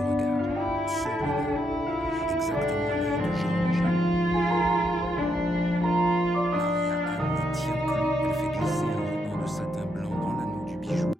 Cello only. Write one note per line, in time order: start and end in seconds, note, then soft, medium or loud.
0.00 0.58 B3 medium
0.56 1.25 E4 medium
1.24 1.57 D4 soft
1.56 2.54 E4 medium
2.54 3.21 D4 medium
3.19 3.88 C4 medium
3.86 5.20 F4 medium
5.18 5.83 D4 medium
5.84 6.55 F4 medium
6.53 7.20 D4 medium
7.21 8.62 D#4 medium
8.61 8.99 F4 medium
8.98 9.35 D#4 medium
9.36 11.13 G3 soft